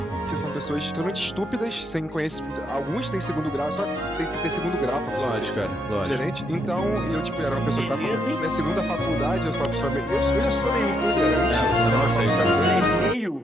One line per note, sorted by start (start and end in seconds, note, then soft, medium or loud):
0.00 0.66 C#4 medium
0.09 0.54 F#1 medium
0.09 0.55 F#2 medium
0.09 0.61 C#3 soft
0.09 0.46 A#3 medium
0.09 0.66 F4 soft
0.09 0.46 A#4 medium
0.09 0.40 A#5 medium
0.44 0.64 C4 medium
0.44 0.53 D#4 medium
0.44 0.64 C5 medium
0.44 0.54 C#5 medium
0.44 0.54 A#5 soft
0.63 1.10 F#1 medium
0.63 1.10 F#2 medium
0.63 1.18 D#3 soft
0.63 1.01 C#4 medium
0.63 1.21 D#4 medium
0.63 1.21 D#4 soft
0.63 1.01 C#5 medium
0.63 1.19 F#5 soft
0.99 1.19 A3 medium
0.99 1.08 D#4 soft
0.99 1.19 A4 medium
0.99 1.08 D#5 soft
0.99 1.09 A5 soft
1.18 1.66 G#1 soft
1.18 1.66 G#2 soft
1.18 1.77 F3 soft
1.18 2.11 G#3 soft
1.18 1.76 C#4 soft
1.18 2.04 F4 soft
1.18 2.10 G#4 medium
1.18 1.73 G#5 soft
1.55 1.64 F4 soft
1.55 1.65 C#5 soft
1.55 1.65 G#5 soft
1.74 2.22 G#1 soft
1.74 2.22 G#2 soft
1.74 2.13 D#3 soft
1.74 2.12 C4 soft
1.74 2.11 G#5 soft
2.11 2.21 D#4 soft
2.11 2.21 C5 soft
2.11 2.22 G#5 soft
2.30 2.77 C#2 medium
2.30 2.77 C#3 medium
2.30 2.83 C#3 medium
2.30 3.44 F3 soft
2.30 2.39 G#3 medium
2.30 3.44 C#4 soft
2.30 2.88 D#4 medium
2.30 2.48 G#4 medium
2.30 2.84 G#5 soft
2.49 2.68 C4 medium
2.49 2.57 C5 medium
2.67 2.86 A#3 medium
2.67 2.77 F4 medium
2.67 2.86 A#4 medium
2.67 2.77 C#5 medium
2.67 2.77 G#5 medium
2.86 3.33 A#1 medium
2.86 3.33 A#2 medium
2.86 3.06 C4 medium
2.86 3.97 C#4 medium
2.86 3.05 C5 medium
2.86 3.42 F5 soft
3.05 3.24 C#4 medium
3.05 3.24 C#5 medium
3.23 3.42 D#4 medium
3.23 3.32 F4 medium
3.23 3.32 C#5 medium
3.23 3.31 D#5 medium
3.23 3.33 A#5 medium
3.42 3.88 F#1 medium
3.42 3.88 F#2 medium
3.42 4.52 D#3 medium
3.42 3.98 A#3 medium
3.42 3.78 C#4 medium
3.42 3.78 C#5 medium
3.42 3.97 F#5 medium
3.78 3.87 D#4 medium
3.78 3.97 D#4 medium
3.78 3.87 D#5 medium
3.78 3.97 D#5 medium
3.78 3.87 A#5 medium
3.95 4.43 G#1 medium
3.95 4.43 G#2 medium
3.95 4.51 C4 medium
3.95 4.54 C4 medium
3.95 4.15 F4 medium
3.95 4.15 F5 loud
3.95 4.51 G#5 medium
4.15 4.34 F#4 medium
4.15 4.33 F#5 medium
4.32 4.42 D#4 medium
4.32 4.52 G#4 medium
4.32 4.42 D#5 medium
4.32 4.51 G#5 loud
4.32 4.41 C6 medium
4.51 5.04 A#1 medium
4.51 5.04 A#2 medium
4.51 5.04 F#3 medium
4.51 4.88 G#3 medium
4.51 5.08 C#4 medium
4.51 5.10 C#4 medium
4.51 5.03 F#4 medium
4.51 4.89 G#4 medium
4.51 5.03 C#5 medium
4.51 5.03 F#5 medium
4.51 5.03 C#6 medium
4.89 5.07 A#3 medium
4.89 5.07 A#4 medium
5.07 5.63 G#1 medium
5.07 5.63 G#2 medium
5.07 5.65 F#3 medium
5.07 5.26 C4 medium
5.07 5.65 D#4 medium
5.07 5.64 D#4 medium
5.07 5.63 F#4 medium
5.07 5.26 C5 medium
5.07 5.63 D#5 medium
5.07 5.63 G#5 medium
5.26 5.45 G#3 medium
5.26 5.44 G#4 medium
5.45 5.64 C4 medium
5.45 5.64 C5 medium
5.63 6.58 C#2 medium
5.63 6.58 C#3 medium
5.63 5.71 C#3 soft
5.63 6.58 F3 soft
5.63 6.58 C#4 medium
5.63 6.58 C#4 soft
5.63 6.56 F4 soft
5.63 6.47 F4 medium
5.63 6.56 C#5 medium
5.63 6.58 C#5 soft
5.63 6.56 G#5 soft
5.72 5.78 C#3 soft
5.79 5.85 C#3 soft
5.87 5.94 C#3 soft
5.95 6.01 C#3 soft
6.02 6.08 C#3 soft
6.09 6.15 C#3 soft
6.17 6.23 C#3 soft
6.24 6.31 C#3 medium
6.32 6.38 C#3 medium
6.39 6.46 C#3 medium
6.47 6.53 C#3 medium
6.54 6.61 C#3 medium
6.62 6.70 C#3 medium
6.76 7.26 A#1 medium
6.76 7.25 A#2 medium
6.76 7.28 F3 medium
6.76 6.83 C#4 medium
6.76 6.94 C#4 medium
6.76 6.95 C#5 medium
6.76 6.94 C#5 medium
6.76 6.82 C#5 medium
6.76 7.28 C#5 medium
6.76 6.84 C#6 medium
6.93 7.13 D#4 medium
6.93 7.14 D#4 medium
6.93 7.13 D#5 medium
6.93 7.01 D#5 medium
6.93 7.03 D#6 medium
7.11 7.32 F4 medium
7.11 7.33 F4 medium
7.11 7.31 F5 medium
7.11 7.32 F5 medium
7.11 7.19 F5 medium
7.11 7.21 F6 medium
7.31 7.81 A#1 medium
7.31 7.81 A#2 medium
7.31 7.87 F3 medium
7.31 7.50 C#4 medium
7.31 7.50 C#5 medium
7.31 7.90 C#5 medium
7.31 7.50 C#5 medium
7.31 7.84 F5 medium
7.31 7.39 C#6 medium
7.50 7.69 G#3 medium
7.50 7.69 G#4 medium
7.50 7.69 G#5 medium
7.68 7.76 A#3 medium
7.68 7.88 A#3 medium
7.68 7.89 A#4 medium
7.68 7.77 A#4 medium
7.68 7.87 A#4 medium
7.68 7.87 A#5 medium
7.87 8.36 A1 medium
7.87 8.36 A2 medium
7.87 8.96 F3 medium
7.87 8.60 C4 medium
7.87 8.60 C5 medium
7.87 8.61 C5 medium
7.87 8.62 C5 medium
7.87 8.99 D#5 medium
7.87 8.06 A5 medium
7.87 8.60 C6 loud
8.06 8.24 F5 medium
8.25 8.99 D#5 medium
8.43 8.92 A1 medium
8.43 8.92 A2 medium
8.61 8.80 C#4 medium
8.61 8.79 C#5 medium
8.61 8.80 C#5 medium
8.61 8.82 C#5 medium
8.61 8.80 C#6 medium
8.79 8.87 D#4 medium
8.79 8.98 D#4 medium
8.79 8.98 D#5 medium
8.79 8.99 D#5 medium
8.79 8.98 D#6 medium
8.97 9.47 A#1 medium
8.97 9.47 A#2 medium
8.97 9.50 A#2 medium
8.97 9.53 F3 medium
8.97 9.05 C#4 medium
8.97 9.17 C#4 medium
8.97 9.52 C#5 medium
8.97 9.53 C#5 medium
8.97 9.16 C#5 loud
8.97 9.17 C#5 medium
8.97 9.08 C#5 medium
8.97 9.16 C#6 medium
9.16 9.35 D#4 medium
9.16 9.36 D#4 medium
9.16 9.25 D#5 medium
9.16 9.35 D#5 medium
9.16 9.26 D#5 medium
9.16 9.25 D#6 medium
9.35 9.42 F4 medium
9.35 9.54 F4 medium
9.35 9.43 F5 medium
9.35 9.53 F5 medium
9.35 9.55 F5 medium
9.35 9.43 F6 loud
9.52 10.02 A#1 medium
9.52 10.02 A#2 medium
9.52 10.07 F3 medium
9.52 9.60 C#4 medium
9.52 9.72 C#4 medium
9.52 9.65 C#5 medium
9.52 9.62 C#5 medium
9.52 9.59 C#5 medium
9.52 9.74 C#5 medium
9.52 10.08 F5 medium
9.52 9.60 C#6 loud
9.71 9.89 A#3 medium
9.71 9.91 A#3 medium
9.71 9.80 A#4 medium
9.71 9.78 A#4 medium
9.71 9.90 A#4 medium
9.71 9.79 A#5 loud
9.80 10.08 C5 medium
9.88 9.97 C4 medium
9.88 9.98 C4 medium
9.88 10.08 C5 medium
9.88 9.96 C5 medium
9.88 9.98 C5 medium
9.88 9.96 C6 medium
10.07 10.56 C#2 medium
10.07 10.57 C#3 medium
10.07 11.15 F3 medium
10.07 10.61 C#4 loud
10.07 11.15 A#4 medium
10.07 10.65 C#5 medium
10.07 10.63 C#5 loud
10.07 10.39 C#5 loud
10.07 10.27 A#5 medium
10.07 10.61 C#6 loud
10.27 10.35 F#5 medium
10.45 10.52 F5 medium
10.62 11.11 C#2 medium
10.62 11.11 C#3 medium
10.62 10.81 C4 loud
10.62 10.80 C4 loud
10.62 10.81 C5 loud
10.62 10.69 C5 medium
10.62 10.84 C5 medium
10.62 11.70 D#5 loud
10.62 10.81 C6 loud
10.80 10.99 C#4 loud
10.80 10.86 C#5 medium
10.80 10.99 C#5 medium
10.80 11.01 C#5 medium
10.80 10.88 C#6 loud
10.98 11.17 F4 loud
10.98 11.18 F4 loud
10.98 11.17 F5 loud
10.98 11.16 F5 loud
10.98 11.17 F6 loud
11.16 11.68 C2 medium
11.16 11.68 C3 medium
11.16 11.74 A3 medium
11.16 11.35 D#4 loud
11.16 11.36 D#4 loud
11.16 11.74 C5 medium
11.16 11.35 D#5 loud
11.16 11.25 D#5 loud
11.16 11.36 D#5 loud
11.16 11.36 D#6 loud
11.34 11.53 F4 loud
11.34 11.54 F4 loud
11.34 11.43 F5 loud
11.34 11.55 F5 loud
11.34 11.54 F5 loud
11.34 11.53 F6 loud
11.52 11.60 A4 loud
11.52 11.72 A4 loud
11.52 11.71 A5 loud
11.52 11.72 A5 loud
11.52 11.73 A5 loud
11.52 11.72 A6 loud
11.71 12.27 A#1 loud
11.71 12.27 A#2 loud
11.71 12.27 A#3 medium
11.71 11.90 F4 loud
11.71 11.89 F4 loud
11.71 12.27 C#5 loud
11.71 12.26 C#5 medium
11.71 11.90 F5 loud
11.71 11.81 F5 loud
11.71 11.91 F5 loud
11.71 11.90 F6 loud
11.89 11.97 C4 loud
11.89 12.08 C4 loud
11.89 11.98 C5 loud
11.89 12.10 C5 loud
11.89 11.96 C5 loud
11.89 12.08 C6 loud
12.07 12.15 C#4 loud
12.07 12.26 C#4 loud
12.07 12.26 C#5 loud
12.07 12.27 C#5 medium
12.07 12.26 C#6 loud
12.25 12.82 F#1 loud
12.25 12.82 F#2 loud
12.25 12.81 A#3 loud
12.25 12.33 D#4 loud
12.25 12.45 D#4 loud
12.25 12.81 C#5 medium
12.25 12.44 D#5 loud
12.25 12.32 D#5 loud
12.25 12.44 D#5 loud
12.25 12.81 F#5 loud
12.25 12.45 D#6 loud
12.43 12.52 F4 loud
12.43 12.62 F4 loud
12.43 12.50 F5 loud
12.43 12.53 F5 loud
12.43 12.61 F5 loud
12.43 12.52 F6 loud
12.62 12.69 F#4 loud
12.62 12.81 F#4 loud
12.62 12.82 F#5 loud
12.62 12.71 F#5 loud
12.62 12.81 F#5 loud
12.62 12.71 F#6 loud
12.79 13.14 G#1 loud
12.79 13.14 G#2 medium
12.79 13.14 G#3 medium
12.79 12.99 D#4 loud
12.79 12.88 D#4 loud
12.79 13.14 C5 loud
12.79 12.98 D#5 loud
12.79 13.14 D#5 loud
12.79 12.87 D#5 loud
12.79 12.90 D#5 loud
12.79 12.90 D#6 loud
12.98 13.14 A#3 loud
12.98 13.07 A#3 loud
12.98 13.14 A#4 loud
12.98 13.14 A#5 loud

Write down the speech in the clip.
que são pessoas totalmente estúpidas, sem conhecimento. Alguns têm segundo grau, só que tem, tem que ter segundo grau pra você Lógico, ser cara, lógico. gerente. Então, eu, tipo, era uma pessoa que tava Beleza, fazendo hein? minha segunda faculdade, eu sou uma pessoa meio. Eu, eu já sou meio intolerante. É, você não aceita, né? coisa. Peraí, meio?